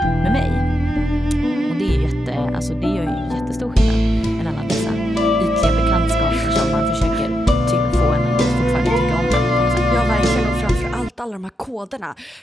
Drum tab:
CC |--------|x-------|--------|
RD |--------|-xxxxxxx|xxxxxxxx|
SD |--------|--o---o-|--o---o-|
BD |--------|o------o|o------o|